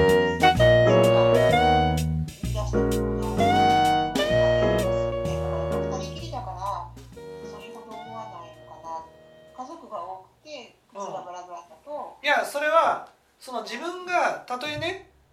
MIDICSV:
0, 0, Header, 1, 7, 480
1, 0, Start_track
1, 0, Tempo, 469116
1, 1531, Time_signature, 4, 2, 24, 8
1, 12704, End_track
2, 0, Start_track
2, 0, Title_t, "Soprano saxophone"
2, 0, Program_c, 0, 64
2, 0, Note_on_c, 0, 70, 88
2, 373, Note_off_c, 0, 70, 0
2, 441, Note_on_c, 0, 78, 87
2, 508, Note_off_c, 0, 78, 0
2, 611, Note_on_c, 0, 75, 91
2, 919, Note_on_c, 0, 73, 81
2, 934, Note_off_c, 0, 75, 0
2, 1393, Note_on_c, 0, 75, 79
2, 1409, Note_off_c, 0, 73, 0
2, 1545, Note_off_c, 0, 75, 0
2, 1560, Note_on_c, 0, 78, 87
2, 1994, Note_off_c, 0, 78, 0
2, 3482, Note_on_c, 0, 78, 104
2, 4221, Note_off_c, 0, 78, 0
2, 4287, Note_on_c, 0, 75, 96
2, 4942, Note_on_c, 0, 73, 79
2, 4958, Note_off_c, 0, 75, 0
2, 5232, Note_off_c, 0, 73, 0
2, 5242, Note_on_c, 0, 73, 81
2, 6623, Note_off_c, 0, 73, 0
2, 7338, Note_on_c, 0, 70, 91
2, 8068, Note_off_c, 0, 70, 0
2, 8122, Note_on_c, 0, 78, 110
2, 8591, Note_on_c, 0, 75, 92
2, 8607, Note_off_c, 0, 78, 0
2, 8743, Note_off_c, 0, 75, 0
2, 8754, Note_on_c, 0, 75, 81
2, 9036, Note_off_c, 0, 75, 0
2, 9077, Note_on_c, 0, 75, 93
2, 10624, Note_off_c, 0, 75, 0
2, 12704, End_track
3, 0, Start_track
3, 0, Title_t, "Grand piano"
3, 0, Program_c, 1, 0
3, 872, Note_on_c, 1, 54, 68
3, 872, Note_on_c, 1, 59, 59
3, 884, Note_on_c, 1, 64, 63
3, 889, Note_on_c, 1, 68, 73
3, 1027, Note_off_c, 1, 54, 0
3, 1028, Note_off_c, 1, 59, 0
3, 1034, Note_off_c, 1, 64, 0
3, 1036, Note_off_c, 1, 68, 0
3, 1353, Note_on_c, 1, 59, 66
3, 1357, Note_on_c, 1, 70, 60
3, 1359, Note_on_c, 1, 76, 56
3, 1373, Note_on_c, 1, 73, 66
3, 1972, Note_off_c, 1, 59, 0
3, 1974, Note_off_c, 1, 70, 0
3, 1975, Note_off_c, 1, 76, 0
3, 1982, Note_off_c, 1, 73, 0
3, 2794, Note_on_c, 1, 56, 57
3, 2798, Note_on_c, 1, 61, 57
3, 2805, Note_on_c, 1, 66, 55
3, 2808, Note_on_c, 1, 70, 67
3, 3413, Note_off_c, 1, 56, 0
3, 3415, Note_off_c, 1, 61, 0
3, 3418, Note_off_c, 1, 66, 0
3, 3419, Note_off_c, 1, 70, 0
3, 3452, Note_on_c, 1, 61, 54
3, 3453, Note_on_c, 1, 56, 58
3, 3460, Note_on_c, 1, 66, 51
3, 3467, Note_on_c, 1, 70, 61
3, 3735, Note_off_c, 1, 61, 0
3, 3736, Note_off_c, 1, 56, 0
3, 3739, Note_off_c, 1, 66, 0
3, 3743, Note_off_c, 1, 70, 0
3, 4721, Note_on_c, 1, 59, 63
3, 4723, Note_on_c, 1, 54, 64
3, 4726, Note_on_c, 1, 64, 68
3, 4731, Note_on_c, 1, 68, 77
3, 4873, Note_off_c, 1, 59, 0
3, 4874, Note_off_c, 1, 54, 0
3, 4875, Note_off_c, 1, 64, 0
3, 4877, Note_off_c, 1, 68, 0
3, 5836, Note_on_c, 1, 61, 56
3, 5839, Note_on_c, 1, 56, 64
3, 5845, Note_on_c, 1, 66, 57
3, 5853, Note_on_c, 1, 70, 71
3, 6127, Note_off_c, 1, 61, 0
3, 6129, Note_off_c, 1, 56, 0
3, 6132, Note_off_c, 1, 66, 0
3, 6136, Note_off_c, 1, 70, 0
3, 7593, Note_on_c, 1, 56, 65
3, 7596, Note_on_c, 1, 61, 55
3, 7604, Note_on_c, 1, 66, 57
3, 7607, Note_on_c, 1, 70, 72
3, 7748, Note_off_c, 1, 56, 0
3, 7749, Note_off_c, 1, 61, 0
3, 7753, Note_off_c, 1, 66, 0
3, 7755, Note_off_c, 1, 70, 0
3, 9044, Note_on_c, 1, 46, 64
3, 9049, Note_on_c, 1, 63, 59
3, 9051, Note_on_c, 1, 68, 59
3, 9065, Note_on_c, 1, 71, 69
3, 9656, Note_off_c, 1, 46, 0
3, 9659, Note_off_c, 1, 63, 0
3, 9660, Note_off_c, 1, 68, 0
3, 9667, Note_off_c, 1, 71, 0
3, 9674, Note_on_c, 1, 59, 61
3, 9678, Note_on_c, 1, 64, 54
3, 9687, Note_on_c, 1, 70, 57
3, 9689, Note_on_c, 1, 73, 66
3, 9965, Note_off_c, 1, 59, 0
3, 9967, Note_off_c, 1, 64, 0
3, 9972, Note_off_c, 1, 70, 0
3, 9972, Note_off_c, 1, 73, 0
3, 12704, End_track
4, 0, Start_track
4, 0, Title_t, "Trombone"
4, 0, Program_c, 2, 57
4, 0, Note_on_c, 2, 42, 82
4, 372, Note_off_c, 2, 42, 0
4, 421, Note_on_c, 2, 51, 78
4, 492, Note_off_c, 2, 51, 0
4, 597, Note_on_c, 2, 46, 79
4, 919, Note_off_c, 2, 46, 0
4, 919, Note_on_c, 2, 46, 82
4, 1407, Note_on_c, 2, 47, 72
4, 1423, Note_off_c, 2, 46, 0
4, 1550, Note_off_c, 2, 47, 0
4, 1556, Note_on_c, 2, 51, 66
4, 1991, Note_off_c, 2, 51, 0
4, 3472, Note_on_c, 2, 51, 86
4, 4216, Note_off_c, 2, 51, 0
4, 4292, Note_on_c, 2, 46, 81
4, 4933, Note_off_c, 2, 46, 0
4, 4933, Note_on_c, 2, 46, 66
4, 5227, Note_off_c, 2, 46, 0
4, 5251, Note_on_c, 2, 46, 78
4, 6628, Note_off_c, 2, 46, 0
4, 7315, Note_on_c, 2, 42, 85
4, 8057, Note_off_c, 2, 42, 0
4, 8117, Note_on_c, 2, 51, 82
4, 8576, Note_on_c, 2, 47, 79
4, 8591, Note_off_c, 2, 51, 0
4, 8736, Note_off_c, 2, 47, 0
4, 8744, Note_on_c, 2, 46, 75
4, 9030, Note_off_c, 2, 46, 0
4, 9055, Note_on_c, 2, 46, 87
4, 10613, Note_off_c, 2, 46, 0
4, 12704, End_track
5, 0, Start_track
5, 0, Title_t, "Upright bass"
5, 0, Program_c, 3, 32
5, 79, Note_on_c, 3, 40, 68
5, 531, Note_off_c, 3, 40, 0
5, 561, Note_on_c, 3, 34, 81
5, 1486, Note_off_c, 3, 34, 0
5, 1526, Note_on_c, 3, 39, 84
5, 2283, Note_off_c, 3, 39, 0
5, 2490, Note_on_c, 3, 34, 75
5, 3410, Note_off_c, 3, 34, 0
5, 3448, Note_on_c, 3, 30, 79
5, 4369, Note_off_c, 3, 30, 0
5, 4402, Note_on_c, 3, 34, 78
5, 5326, Note_off_c, 3, 34, 0
5, 5372, Note_on_c, 3, 39, 86
5, 6291, Note_off_c, 3, 39, 0
5, 6324, Note_on_c, 3, 34, 84
5, 7246, Note_off_c, 3, 34, 0
5, 7286, Note_on_c, 3, 39, 83
5, 7735, Note_off_c, 3, 39, 0
5, 7775, Note_on_c, 3, 37, 66
5, 8219, Note_off_c, 3, 37, 0
5, 8239, Note_on_c, 3, 34, 77
5, 8998, Note_off_c, 3, 34, 0
5, 9034, Note_on_c, 3, 40, 66
5, 9193, Note_off_c, 3, 40, 0
5, 9199, Note_on_c, 3, 39, 80
5, 9650, Note_off_c, 3, 39, 0
5, 9688, Note_on_c, 3, 37, 68
5, 10135, Note_off_c, 3, 37, 0
5, 10162, Note_on_c, 3, 34, 72
5, 11084, Note_off_c, 3, 34, 0
5, 12704, End_track
6, 0, Start_track
6, 0, Title_t, "Muted upright bass strokes"
6, 2329, Note_on_c, 9, 29, 36
6, 2431, Note_off_c, 9, 29, 0
6, 12704, End_track
7, 0, Start_track
7, 0, Title_t, "Drums"
7, 91, Note_on_c, 9, 42, 46
7, 193, Note_off_c, 9, 42, 0
7, 408, Note_on_c, 9, 38, 34
7, 410, Note_on_c, 9, 46, 37
7, 510, Note_off_c, 9, 38, 0
7, 512, Note_off_c, 9, 46, 0
7, 578, Note_on_c, 9, 46, 41
7, 681, Note_off_c, 9, 46, 0
7, 1060, Note_on_c, 9, 42, 47
7, 1162, Note_off_c, 9, 42, 0
7, 1375, Note_on_c, 9, 46, 39
7, 1477, Note_off_c, 9, 46, 0
7, 1540, Note_on_c, 9, 46, 41
7, 1642, Note_off_c, 9, 46, 0
7, 2020, Note_on_c, 9, 42, 51
7, 2122, Note_off_c, 9, 42, 0
7, 2333, Note_on_c, 9, 46, 34
7, 2436, Note_off_c, 9, 46, 0
7, 2502, Note_on_c, 9, 46, 41
7, 2605, Note_off_c, 9, 46, 0
7, 2982, Note_on_c, 9, 42, 49
7, 3085, Note_off_c, 9, 42, 0
7, 3298, Note_on_c, 9, 46, 38
7, 3401, Note_off_c, 9, 46, 0
7, 3461, Note_on_c, 9, 46, 42
7, 3564, Note_off_c, 9, 46, 0
7, 3621, Note_on_c, 9, 38, 27
7, 3723, Note_off_c, 9, 38, 0
7, 3773, Note_on_c, 9, 38, 39
7, 3875, Note_off_c, 9, 38, 0
7, 3936, Note_on_c, 9, 42, 47
7, 4039, Note_off_c, 9, 42, 0
7, 4248, Note_on_c, 9, 38, 72
7, 4250, Note_on_c, 9, 51, 67
7, 4350, Note_off_c, 9, 38, 0
7, 4352, Note_off_c, 9, 51, 0
7, 4895, Note_on_c, 9, 42, 49
7, 4998, Note_off_c, 9, 42, 0
7, 5372, Note_on_c, 9, 46, 41
7, 5475, Note_off_c, 9, 46, 0
7, 5851, Note_on_c, 9, 42, 48
7, 5953, Note_off_c, 9, 42, 0
7, 6168, Note_on_c, 9, 46, 36
7, 6270, Note_off_c, 9, 46, 0
7, 6336, Note_on_c, 9, 46, 37
7, 6438, Note_off_c, 9, 46, 0
7, 6813, Note_on_c, 9, 42, 50
7, 6915, Note_off_c, 9, 42, 0
7, 7127, Note_on_c, 9, 38, 48
7, 7129, Note_on_c, 9, 46, 36
7, 7229, Note_off_c, 9, 38, 0
7, 7231, Note_off_c, 9, 46, 0
7, 7294, Note_on_c, 9, 46, 44
7, 7397, Note_off_c, 9, 46, 0
7, 7778, Note_on_c, 9, 42, 48
7, 7881, Note_off_c, 9, 42, 0
7, 8090, Note_on_c, 9, 38, 71
7, 8092, Note_on_c, 9, 51, 58
7, 8193, Note_off_c, 9, 38, 0
7, 8195, Note_off_c, 9, 51, 0
7, 8732, Note_on_c, 9, 42, 48
7, 8835, Note_off_c, 9, 42, 0
7, 9048, Note_on_c, 9, 46, 40
7, 9150, Note_off_c, 9, 46, 0
7, 9214, Note_on_c, 9, 46, 42
7, 9317, Note_off_c, 9, 46, 0
7, 9695, Note_on_c, 9, 42, 48
7, 9798, Note_off_c, 9, 42, 0
7, 10011, Note_on_c, 9, 46, 38
7, 10113, Note_off_c, 9, 46, 0
7, 10172, Note_on_c, 9, 46, 37
7, 10274, Note_off_c, 9, 46, 0
7, 10653, Note_on_c, 9, 38, 35
7, 10655, Note_on_c, 9, 42, 48
7, 10756, Note_off_c, 9, 38, 0
7, 10758, Note_off_c, 9, 42, 0
7, 10967, Note_on_c, 9, 36, 54
7, 10971, Note_on_c, 9, 46, 37
7, 11069, Note_off_c, 9, 36, 0
7, 11073, Note_off_c, 9, 46, 0
7, 12704, End_track
0, 0, End_of_file